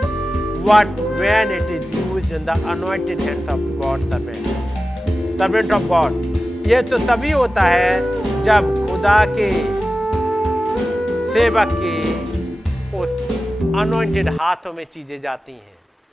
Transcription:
0.02 upright bass F1, tine electric piano C4 E4 G4 A4, flugelhorn D5, kick, ride, shaker
0.23 shaker
0.33 tine electric piano C4 E4 G4 A4, kick, ride, shaker
0.54 ride, shaker
0.66 upright bass G1, snare, hi-hat pedal, ride, shaker
0.87 shaker
0.97 tine electric piano C4 E4 G4 C5, flugelhorn C5, ride, low conga, shaker
1.17 ride, high conga, shaker
1.28 upright bass A1, kick, ride, shaker
1.50 shaker
1.59 kick, ride, shaker
1.81 ride, high conga, shaker
1.92 upright bass C2, snare, hi-hat pedal, ride, shaker
2.14 shaker
2.23 kick, ride, low conga, shaker
2.44 muted upright bass stroke, high conga, shaker
2.54 upright bass D#2, tine electric piano D4 F4 G4 A#4, kick, ride, shaker
2.76 shaker
2.86 tine electric piano D4 F4 G4 A#4, ride, shaker
2.94 tine electric piano C5
3.07 ride, shaker
3.18 upright bass D2, snare, hi-hat pedal, ride, shaker
3.40 shaker
3.49 tine electric piano D4 F4 G4 A#4, kick, ride, low conga, shaker
3.70 high conga, shaker
3.81 upright bass C2, ride, shaker
4.02 kick, shaker
4.11 upright bass D2, kick, ride, shaker
4.33 snare, ride, high conga, shaker
4.44 upright bass C2, tine electric piano F5 A5, snare, hi-hat pedal, ride, shaker
4.65 snare, shaker
4.75 tine electric piano D#5 G5, ride, low conga, shaker
4.96 tine electric piano C5 D#5, muted upright bass stroke, ride, high conga, shaker
5.06 upright bass D2, tine electric piano C4 E4 F4 A4, kick, ride, shaker
5.28 shaker
5.38 tine electric piano C4 E4 F4 A4, ride, shaker
5.59 snare, ride, shaker
5.71 upright bass C2, snare, hi-hat pedal, ride, shaker
5.92 shaker
6.00 tine electric piano C4 E4 F4 A4, ride, low conga, shaker
6.22 ride, high conga, shaker
6.34 upright bass E2, kick, ride, shaker
6.55 shaker
6.64 upright bass D2, tine electric piano D5, kick, ride, shaker
6.86 ride, high conga, shaker
6.97 upright bass B1, tine electric piano A5, snare, hi-hat pedal, ride, shaker
7.19 snare, shaker
7.28 kick, ride, low conga, shaker
7.49 high conga, shaker
7.59 upright bass A1, tine electric piano C4 D4 G4 B4, flugelhorn B4, kick, ride, shaker
7.81 shaker
7.90 tine electric piano C4 D4 G4 C#5, ride, shaker
7.98 tine electric piano D5
8.12 snare, ride, shaker
8.23 upright bass C2, flugelhorn G4, snare, hi-hat pedal, ride, shaker
8.45 shaker
8.54 tine electric piano C4 D4 G4 B4, kick, ride, low conga, shaker
8.76 ride, high conga, shaker
8.87 upright bass D2, flugelhorn A4, ride, shaker
9.08 kick, shaker
9.17 upright bass C2, flugelhorn B4, kick, ride, shaker
9.39 snare, high conga, shaker
9.49 upright bass G1, flugelhorn G4, snare, hi-hat pedal, ride, shaker
9.71 snare, shaker
9.81 flugelhorn A4, ride, low conga, shaker
10.02 muted upright bass stroke, high conga, shaker
10.12 upright bass F2, tine electric piano C4 E4 G4 A4, kick, ride, shaker
10.33 shaker
10.44 tine electric piano C4 E4 G4 A4, kick, ride, shaker
10.65 snare, ride, shaker
10.75 upright bass E2, flugelhorn B4, snare, hi-hat pedal, ride, shaker
10.98 shaker
11.07 tine electric piano C4 E4 G4 A4, ride, low conga, shaker
11.29 flugelhorn C5, high conga, shaker
11.39 upright bass D2, tine electric piano C4 E4 F4 A4, flugelhorn D5, kick, ride, shaker
11.61 shaker
11.69 upright bass G2, kick, ride, shaker
11.91 snare, high conga, shaker
12.02 upright bass B1, snare, hi-hat pedal, ride, shaker
12.23 snare, shaker
12.33 kick, ride, low conga, shaker
12.54 muted upright bass stroke, high conga, shaker
12.64 upright bass C2, kick, ride, shaker
12.86 shaker
12.98 tine electric piano B4, shaker
13.17 snare, ride, shaker
13.29 upright bass B1, tine electric piano A4, snare, hi-hat pedal, ride, shaker
13.50 shaker
13.60 tine electric piano E3 B3 D4 G4, kick, low conga, shaker
13.80 ride, high conga, shaker
13.92 upright bass A1, ride, shaker
14.13 kick, shaker
14.23 tine electric piano A4, kick, shaker

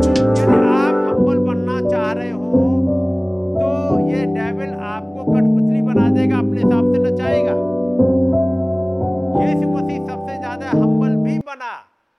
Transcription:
Already playing: upright bass D#2, upright piano G3 C4 D4 D#4 A4
0.02 shaker
0.16 upright bass A1, closed hi-hat, shaker
0.36 shaker
0.38 shaker
0.47 upright piano G3 B3 D4 F#4
0.52 upright piano A4
1.11 upright piano C5
1.17 upright piano G2 F#3 B3 B4
1.85 upright piano D5
2.53 upright piano F#2 F#3 C4 C5
2.87 upright piano D5
3.56 upright piano E5
3.90 upright piano E3 G3 D4 F#5
5.27 upright piano D#3 A3 D#4
5.95 upright piano G#2 G3 C4
6.63 upright piano G2 F#3 B3 B4
7.24 upright piano E5
7.31 upright piano D5
7.99 upright piano F#2 F#3 C4 C5
8.33 upright piano E5
9.01 upright piano F#5
9.35 upright piano E3 G3 D4 G5
10.72 upright piano D#3 A3 D#4

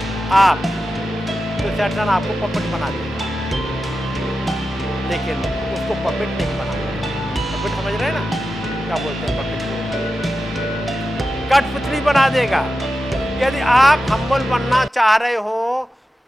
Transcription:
Already playing: picked electric bass A1, distorted electric guitar A2 E3 A3 C4 E4, string section E3 A3 A4, clean electric guitar E4 A5, felt piano B4
0.00 distorted electric guitar A3 C4 E4, ride
0.31 picked electric bass A1, distorted electric guitar E3 A3 C4 E4, clean electric guitar B4, ride
0.62 picked electric bass A1, distorted electric guitar A2 E3 A3 C4 E4, clean electric guitar F5, snare, ride
0.95 picked electric bass A1, ride
1.26 distorted electric guitar A3 C4 E4, clean electric guitar E5, ride
1.58 picked electric bass A1, distorted electric guitar A2 E3 A3 C4 E4, felt piano B4, clean electric guitar D5, kick, ride
1.91 distorted electric guitar A3 C4 E4, ride
2.22 picked electric bass A1, distorted electric guitar E3 A3 C4 E4, felt piano A4, clean electric guitar C5, ride
2.54 picked electric bass A1, distorted electric guitar A2 E3 A3 C4 E4, clean electric guitar C5, snare, ride
2.87 picked electric bass D2, felt piano B5, ride
3.18 distorted electric guitar A3 C4 E4, clean electric guitar A5, ride
3.51 picked electric bass C2, distorted electric guitar C3 E3 G3 C4 E4, string section C3 E3 C4 D5, felt piano C5, clean electric guitar C6, kick, ride
3.82 distorted electric guitar G3 C4 E4, ride
4.14 picked electric bass C2, distorted electric guitar E3 G3 C4 E4, felt piano D5, ride
4.47 picked electric bass C2, distorted electric guitar C3 E3 G3 C4 E4, clean electric guitar D4 G5, snare, ride
4.79 picked electric bass C2, felt piano D5, ride
5.10 distorted electric guitar G3 C4 E4, clean electric guitar D4 F5, ride
5.41 picked electric bass C2, distorted electric guitar C3 E3 G3 C4 E4, felt piano C5, clean electric guitar E5, kick, ride
5.74 distorted electric guitar G3 C4 E4, ride
6.07 picked electric bass C2, distorted electric guitar E3 G3 C4, felt piano B4, clean electric guitar D5, ride
6.11 distorted electric guitar E4
6.39 picked electric bass C2, distorted electric guitar C3 E3 G3 C4 E4, clean electric guitar D4 D5, kick, snare, ride
6.71 picked electric bass G#1, clean electric guitar E4, felt piano C5, ride
7.02 distorted electric guitar G3 C4 E4, clean electric guitar D4 A5, ride
7.34 picked electric bass A1, distorted electric guitar A2 E3 A3 C4 E4, string section A3 B4, felt piano B4, clean electric guitar B5, kick, crash
7.66 distorted electric guitar A3 C4 E4, ride
7.98 picked electric bass A1, distorted electric guitar E3 A3 C4 E4, clean electric guitar B4, ride
8.29 picked electric bass A1, distorted electric guitar A2 E3 A3 C4 E4, clean electric guitar G5, snare, ride
8.63 picked electric bass A1, clean electric guitar B4, ride
8.93 distorted electric guitar A3 C4 E4, clean electric guitar F5, ride
9.26 picked electric bass A1, distorted electric guitar A2 E3 A3 C4 E4, felt piano B4, clean electric guitar E5, kick, ride
9.59 distorted electric guitar A3 C4 E4, ride
9.90 picked electric bass A1, distorted electric guitar E3 A3 C4 E4, felt piano A4, clean electric guitar B4 D5, ride
10.22 picked electric bass A1, distorted electric guitar A2 E3 A3 C4 E4, clean electric guitar D5, snare, ride
10.55 picked electric bass A1, felt piano B4, clean electric guitar B4, ride
10.86 distorted electric guitar A3 C4 E4, clean electric guitar F5, ride
11.17 picked electric bass C2, distorted electric guitar C3 E3 G3 C4 E4, string section C3 C4 D5, felt piano C5, clean electric guitar G5, kick, ride
11.50 distorted electric guitar G3 C4 E4, ride
11.82 picked electric bass C2, distorted electric guitar C3 E3 G3 C4 E4, felt piano D5, ride
12.15 picked electric bass C2, distorted electric guitar C3 E3 G3 C4 E4, clean electric guitar D4 E5, snare, ride
12.47 picked electric bass C2, clean electric guitar E4, felt piano D5, ride
12.79 distorted electric guitar G3 C4 E4, clean electric guitar D4 D5, ride
13.10 picked electric bass C2, distorted electric guitar C3 E3 G3 C4 E4, felt piano C5, string section E5, kick, ride
13.15 clean electric guitar E5
13.42 distorted electric guitar G3 C4 E4, ride
13.74 picked electric bass C2, distorted electric guitar C3 E3 G3 C4 E4, felt piano B5, ride
14.06 picked electric bass C2, distorted electric guitar C3 E3 G3 C4 E4, clean electric guitar D4, kick, snare, ride
14.12 clean electric guitar C5
14.40 picked electric bass C2, clean electric guitar E4, felt piano C5, ride
14.70 distorted electric guitar G3 C4 E4, clean electric guitar D4, ride
14.75 clean electric guitar D5

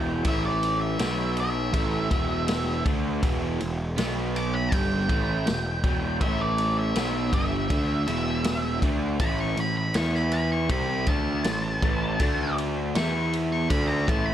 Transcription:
Already playing: picked electric bass E1, overdriven electric guitar E2 B2 E3, lead electric guitar G5
0.25 picked electric bass A1, overdriven electric guitar A2 E3 A3, lead electric guitar E5, kick, ride
0.45 lead electric guitar D5
0.63 ride
0.81 lead electric guitar E5
0.99 picked electric bass B1, overdriven electric guitar B2 F#3 B3, snare, ride
1.37 lead electric guitar E5, ride
1.73 picked electric bass A1, overdriven electric guitar A2 E3 A3, kick, ride
2.11 picked electric bass E1, overdriven electric guitar E2 B2 E3, kick, ride
2.48 snare, ride
2.85 picked electric bass D2, overdriven electric guitar D3 A3 D4, kick, ride
3.23 picked electric bass E1, overdriven electric guitar E2 B2 E3, kick, ride
3.60 picked electric bass E1, overdriven electric guitar E2 B2, ride
3.97 picked electric bass B1, overdriven electric guitar B2 F#3 B3, snare, ride
4.36 lead electric guitar D6, ride
4.55 lead electric guitar B5
4.72 picked electric bass G1, overdriven electric guitar G2 D3 G3, lead electric guitar G5, kick, ride
5.09 picked electric bass A1, overdriven electric guitar A2 E3 A3, kick, ride
5.46 picked electric bass E1, overdriven electric guitar E2 B2, snare, ride
5.84 picked electric bass E1, overdriven electric guitar E2 B2 E3, kick, ride
6.21 picked electric bass A1, overdriven electric guitar A2 E3 A3, lead electric guitar E5, kick, ride
6.41 lead electric guitar D5
6.58 ride
6.79 lead electric guitar E5
6.95 picked electric bass B1, overdriven electric guitar B2 F#3 B3, snare, ride
7.33 picked electric bass G1, overdriven electric guitar G2 D3 G3, lead electric guitar E5, kick, ride
7.70 picked electric bass D2, overdriven electric guitar D3 A3 D4, kick, ride
8.07 picked electric bass E1, overdriven electric guitar E2 B2 E3, ride
8.44 snare, ride
8.82 picked electric bass D2, overdriven electric guitar D3 A3 D4, kick, ride
9.19 picked electric bass A1, overdriven electric guitar A2 E3 A3, lead electric guitar B5, kick, ride
9.40 lead electric guitar C#6
9.57 picked electric bass A1, overdriven electric guitar A2 E3, lead electric guitar B5, ride
9.77 lead electric guitar B5
9.94 picked electric bass E2, overdriven electric guitar E3 B3 E4, lead electric guitar C#6, snare, ride
10.14 lead electric guitar B5, snare
10.32 lead electric guitar B5, ride
10.52 lead electric guitar C#6
10.69 picked electric bass C2, overdriven electric guitar C3 G3 C4, lead electric guitar B5, kick, ride
11.06 picked electric bass D2, overdriven electric guitar D3 A3 D4, lead electric guitar A5, kick, ride
11.44 picked electric bass A1, overdriven electric guitar A2 E3, snare, ride
11.82 picked electric bass A1, overdriven electric guitar A2 E3 A3, kick, ride
12.20 picked electric bass D2, overdriven electric guitar D3 A3 D4, kick, ride
12.58 ride
12.95 picked electric bass E2, overdriven electric guitar E3 B3 E4, lead electric guitar C#6, snare, ride
13.33 ride
13.53 lead electric guitar C#6
13.70 picked electric bass D2, overdriven electric guitar D3 A3 D4, lead electric guitar B5, kick, ride
13.88 lead electric guitar A#5
14.08 picked electric bass A1, overdriven electric guitar A2 E3 A3, lead electric guitar A5, kick, ride
14.25 lead electric guitar B5

